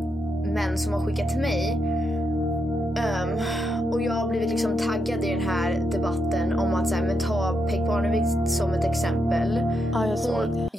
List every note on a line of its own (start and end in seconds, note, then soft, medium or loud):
0.00 10.68 D#2 medium
0.00 10.68 A#2 medium
0.00 10.68 D#4 medium
0.00 10.37 A#4 medium
0.00 10.68 F5 medium
0.00 10.68 F#5 medium
9.17 10.68 D#3 medium
9.45 10.68 C#5 medium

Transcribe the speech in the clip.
män som har skickat till mig. Ehm, och jag har blivit liksom taggad i den här debatten om att så här, men ta Peg Parnevik som ett exempel. Ja, jag såg Hon, det.